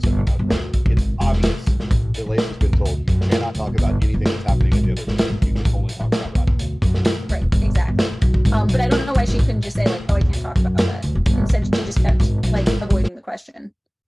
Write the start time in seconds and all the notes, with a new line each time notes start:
0.03 G1, kick, closed hi-hat
0.27 kick, closed hi-hat
0.39 G1
0.50 D2, snare, closed hi-hat
0.74 kick, closed hi-hat
0.86 B1, kick
0.97 G#1, kick, closed hi-hat
1.20 E1, closed hi-hat
1.33 snare
1.43 snare, closed hi-hat
1.66 G#1, kick, closed hi-hat
1.79 G#1, snare
1.91 A1, kick, closed hi-hat
2.14 closed hi-hat
2.26 A1
2.38 snare, closed hi-hat
2.50 muted upright bass stroke
2.61 E2, kick, closed hi-hat
2.73 kick
2.85 D2, closed hi-hat
3.08 F#2, kick, closed hi-hat
3.21 snare
3.31 snare, closed hi-hat
3.55 D2, closed hi-hat
3.67 E1
3.78 G1, kick, closed hi-hat
4.02 kick, closed hi-hat
4.14 G1
4.26 snare, closed hi-hat
4.37 muted upright bass stroke
4.48 B1, kick, closed hi-hat
4.61 kick
4.72 G#1, kick, closed hi-hat
4.84 B1
4.97 closed hi-hat
5.07 G#1, snare
5.18 snare, closed hi-hat
5.30 G#1
5.42 G#1, kick, closed hi-hat
5.56 snare
5.65 A1, kick, closed hi-hat
5.89 closed hi-hat
6.00 A1
6.12 snare, closed hi-hat
6.25 muted upright bass stroke
6.35 E2, kick, closed hi-hat
6.48 kick
6.59 D2, closed hi-hat
6.82 F#2, kick, closed hi-hat
6.94 snare
7.05 snare, closed hi-hat
7.29 D2, closed hi-hat
7.41 E1
7.52 G1, kick, closed hi-hat
7.75 kick, closed hi-hat
7.88 G1
7.99 snare, closed hi-hat
8.11 muted upright bass stroke
8.22 B1, kick, closed hi-hat
8.34 kick
8.45 G#1, kick, closed hi-hat
8.69 B1, closed hi-hat
8.91 snare, closed hi-hat
9.15 G#1, kick, closed hi-hat
9.28 G#1, snare
9.39 A1, kick, closed hi-hat
9.63 closed hi-hat
9.75 A1
9.86 snare, closed hi-hat
9.99 muted upright bass stroke
10.09 E2, kick, closed hi-hat
10.21 kick
10.33 D2, closed hi-hat
10.56 F#2, kick, closed hi-hat
10.78 snare, closed hi-hat
11.02 D2, closed hi-hat
11.15 E1
11.26 G1, kick, closed hi-hat
11.49 kick, closed hi-hat
11.62 G1
11.73 snare, closed hi-hat
11.84 muted upright bass stroke
11.96 B1, kick, closed hi-hat
12.09 kick
12.20 G#1, kick, closed hi-hat
12.43 B1, closed hi-hat
12.55 snare
12.66 G#1, snare, closed hi-hat
12.90 G#1, kick, closed hi-hat
13.04 snare